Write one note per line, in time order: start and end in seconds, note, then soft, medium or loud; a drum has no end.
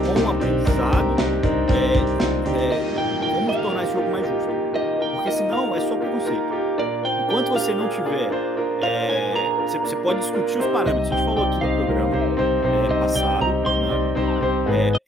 0.00 0.12 C2 medium
0.00 0.66 C3 medium
0.00 0.15 C4 loud
0.00 0.16 D4 medium
0.00 0.17 D#4 loud
0.00 2.20 F4 medium
0.00 0.17 G4 loud
0.00 0.67 A#4 loud
0.00 snare soft
0.00 closed hi-hat soft
0.15 0.38 C2 medium
0.15 0.38 C4 medium
0.15 0.39 D4 medium
0.15 0.40 D#4 medium
0.15 0.40 G4 medium
0.15 snare medium
0.15 closed hi-hat medium
0.40 0.63 B1 medium
0.40 0.64 C4 medium
0.40 0.64 D4 medium
0.40 0.65 D#4 medium
0.40 0.65 G4 medium
0.40 closed hi-hat medium
0.65 0.88 C2 loud
0.65 1.39 C3 medium
0.65 0.89 C4 loud
0.65 0.89 D4 medium
0.65 0.90 D#4 medium
0.65 0.90 A#4 loud
0.65 kick loud
0.65 closed hi-hat medium
0.90 1.14 C2 loud
0.90 1.15 C4 medium
0.90 1.15 D4 medium
0.90 1.15 D#4 medium
0.90 1.16 G4 medium
0.90 kick medium
0.90 closed hi-hat medium
1.17 1.39 C2 medium
1.17 1.41 C4 medium
1.17 1.41 D4 medium
1.17 1.42 D#4 medium
1.17 1.42 G4 medium
1.17 snare loud
1.17 closed hi-hat medium
1.43 1.64 C2 medium
1.43 1.66 C4 medium
1.43 1.67 D4 medium
1.43 1.67 D#4 medium
1.43 1.67 A#4 loud
1.43 kick medium
1.43 closed hi-hat medium
1.68 1.90 C2 medium
1.68 1.92 C4 loud
1.68 1.92 D4 medium
1.68 1.92 D#4 medium
1.68 1.93 A#4 loud
1.68 kick medium
1.68 closed hi-hat medium
1.94 2.16 C2 medium
1.94 2.17 C4 medium
1.94 2.17 D4 medium
1.94 2.18 D#4 medium
1.94 2.18 G4 medium
1.94 kick medium
1.94 closed hi-hat medium
2.07 closed hi-hat soft
2.18 2.41 C2 medium
2.18 2.42 C4 medium
2.18 2.43 D4 medium
2.18 2.43 D#4 medium
2.18 2.43 F4 medium
2.18 snare medium
2.18 closed hi-hat medium
2.45 2.67 D2 medium
2.45 2.68 C4 medium
2.45 2.69 D4 medium
2.45 2.69 D#4 medium
2.45 2.69 G4 medium
2.45 closed hi-hat medium
2.58 closed hi-hat soft
2.70 3.44 D#3 soft
2.70 2.94 A#3 medium
2.70 2.94 D#4 medium
2.70 2.94 F4 medium
2.70 2.95 G4 medium
2.70 2.98 D#5 medium
2.70 downlifter medium
2.95 3.19 A#3 medium
2.95 3.19 D#4 soft
2.95 3.20 F4 soft
2.95 3.20 A#4 medium
2.95 3.21 G5 medium
3.21 3.45 A#3 medium
3.21 3.45 D#4 soft
3.21 3.45 F4 soft
3.21 3.46 A#4 medium
3.21 3.48 G5 medium
3.46 3.70 A#3 medium
3.46 3.70 D#4 medium
3.46 3.70 F4 medium
3.46 3.71 G4 medium
3.46 4.21 F5 medium
3.72 3.95 A#3 medium
3.72 3.95 D#4 medium
3.72 3.96 F4 medium
3.72 3.96 G4 medium
3.96 4.20 A#3 medium
3.96 4.21 D#4 medium
3.96 4.21 F4 medium
3.96 4.21 G4 medium
4.22 4.46 A#3 medium
4.22 4.46 D#4 medium
4.22 4.47 F4 medium
4.22 4.47 G4 medium
4.47 4.71 A#3 medium
4.47 4.72 D#4 medium
4.47 4.72 F4 medium
4.47 4.72 G4 medium
4.73 5.47 D#3 soft
4.73 4.97 A#3 medium
4.73 4.97 D#4 medium
4.73 4.98 F4 medium
4.73 4.98 G4 medium
4.73 5.01 D#5 medium
4.98 5.22 A#3 soft
4.98 5.23 D#4 medium
4.98 5.23 F4 soft
4.98 5.23 A#4 medium
4.98 5.27 G5 medium
5.25 5.48 A#3 medium
5.25 5.49 D#4 medium
5.25 5.49 F4 medium
5.25 5.49 A#4 medium
5.25 5.50 D#5 medium
5.50 5.74 A#3 medium
5.50 5.74 D#4 medium
5.50 5.74 F4 medium
5.50 5.74 A#4 medium
5.50 6.24 F5 medium
5.75 5.99 A#3 medium
5.75 5.99 D#4 medium
5.75 5.99 F4 medium
5.75 6.00 G4 medium
6.00 6.24 A#3 medium
6.00 6.25 D#4 medium
6.00 6.25 F4 medium
6.00 6.25 G4 medium
6.25 6.49 A#3 medium
6.25 6.50 D#4 medium
6.25 6.50 F4 medium
6.25 6.51 A#4 loud
6.51 6.75 A#3 medium
6.51 6.75 D#4 medium
6.51 6.76 F4 medium
6.51 6.76 G4 medium
6.77 7.50 A#2 medium
6.77 7.01 A#3 medium
6.77 7.01 D4 medium
6.77 7.01 F4 medium
6.77 7.02 A#4 medium
6.77 7.05 D5 medium
7.03 7.26 A#3 medium
7.03 7.27 D4 soft
7.03 7.27 F4 soft
7.03 7.27 C5 medium
7.03 7.29 G5 medium
7.28 7.52 A#3 medium
7.28 7.52 D4 medium
7.28 7.52 F4 soft
7.28 7.53 G4 medium
7.28 7.56 G5 medium
7.53 7.77 A#3 medium
7.53 7.77 D4 medium
7.53 7.78 F4 medium
7.53 7.78 G4 medium
7.53 8.28 F5 medium
7.79 8.03 A#3 medium
7.79 8.03 D4 medium
7.79 8.04 F4 soft
7.79 8.04 G#4 medium
8.05 8.28 A#3 medium
8.05 8.29 D4 medium
8.05 8.29 F4 medium
8.05 8.29 G#4 medium
8.30 8.54 A#3 medium
8.30 8.54 D4 medium
8.30 8.55 F4 medium
8.30 8.55 C5 medium
8.56 8.79 A#3 medium
8.56 8.80 D4 medium
8.56 8.80 F4 medium
8.56 8.80 A#4 medium
8.82 9.55 A#2 medium
8.82 9.05 A#3 medium
8.82 9.05 D4 medium
8.82 9.05 F4 medium
8.82 9.06 C5 medium
8.82 9.09 F5 medium
9.07 9.31 A#3 medium
9.07 9.31 D4 soft
9.07 9.31 F4 medium
9.07 9.32 A#4 medium
9.07 9.35 G#5 medium
9.32 9.56 A#3 medium
9.32 9.56 D4 medium
9.32 9.57 F4 medium
9.32 9.57 G#4 medium
9.32 10.58 A#5 medium
9.58 9.81 A#3 medium
9.58 9.81 D4 medium
9.58 9.82 F4 medium
9.58 9.82 A#4 medium
9.82 10.06 A#3 medium
9.82 10.07 D4 medium
9.82 10.07 F4 soft
9.82 10.08 A#4 medium
10.08 10.32 A#3 medium
10.08 10.32 D4 medium
10.08 10.32 F4 medium
10.08 10.33 A#4 medium
10.33 10.57 A#3 medium
10.33 10.57 D4 medium
10.33 10.58 F4 medium
10.33 10.58 A#4 medium
10.59 11.33 C3 medium
10.59 11.06 C4 medium
10.59 11.06 D#4 medium
10.59 11.07 G4 medium
10.59 11.07 C5 medium
10.86 11.07 C2 medium
10.86 11.13 D#5 medium
11.11 11.32 C2 medium
11.11 11.34 C4 medium
11.11 11.34 D#4 soft
11.11 11.35 G4 soft
11.11 11.35 C5 medium
11.11 11.36 G5 medium
11.36 11.58 C2 medium
11.36 11.59 C4 medium
11.36 11.60 D#4 medium
11.36 11.60 G4 medium
11.36 11.60 D5 medium
11.36 11.63 G5 medium
11.61 11.83 C2 medium
11.61 11.85 C4 medium
11.61 11.85 D#4 medium
11.61 11.85 G4 medium
11.61 11.86 D#5 medium
11.61 12.34 F5 medium
11.87 12.09 C2 medium
11.87 12.10 C4 medium
11.87 12.11 D#4 medium
11.87 12.11 G4 medium
11.87 12.11 A#4 medium
12.12 12.34 C2 medium
12.12 12.35 C4 medium
12.12 12.36 D#4 medium
12.12 12.36 G4 medium
12.12 12.36 C5 medium
12.37 12.60 C2 medium
12.37 12.61 C4 medium
12.37 12.61 D#4 medium
12.37 12.62 G4 medium
12.37 12.62 C5 loud
12.63 12.85 B1 medium
12.63 13.36 C3 medium
12.63 12.86 C4 medium
12.63 12.87 D#4 medium
12.63 12.87 G4 medium
12.63 12.88 C5 medium
12.88 13.10 C2 medium
12.88 13.12 C4 medium
12.88 13.12 D#4 medium
12.88 13.12 G4 medium
12.88 13.13 C5 medium
12.88 13.16 D#5 medium
13.14 13.36 C2 medium
13.14 13.37 C4 medium
13.14 13.38 D#4 medium
13.14 13.38 G4 soft
13.14 13.38 D5 medium
13.14 13.41 G5 medium
13.39 13.61 C2 medium
13.39 13.62 C4 medium
13.39 13.63 D#4 medium
13.39 13.63 G4 medium
13.39 13.64 D#5 medium
13.39 13.48 A#5 medium
13.63 13.87 C2 medium
13.63 13.87 C4 medium
13.63 13.88 D#4 medium
13.63 13.89 G4 medium
13.63 13.89 C5 medium
13.63 14.38 C6 medium
13.89 14.12 C2 medium
13.89 14.13 C4 medium
13.89 14.14 D#4 medium
13.89 14.14 G4 medium
13.89 14.14 D5 medium
14.15 14.38 C2 medium
14.15 14.39 C4 medium
14.15 14.39 D#4 medium
14.15 14.40 G4 medium
14.15 14.40 C5 medium
14.41 14.63 C2 medium
14.41 14.65 C4 medium
14.41 14.65 D#4 medium
14.41 14.65 G4 medium
14.41 14.66 C5 medium
14.66 14.98 G#1 medium
14.66 14.98 G#2 medium
14.66 14.98 B3 medium
14.66 14.98 D#4 medium
14.66 14.98 G#4 medium
14.66 14.98 B4 medium
14.95 14.98 D#5 medium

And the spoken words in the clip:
com o aprendizado, é, é, como tornar esse jogo mais justo. Porque senão é só preconceito. Enquanto você não tiver. É, você, pode discutir os parâmetros. A gente falou aqui no programa é, passado na, é,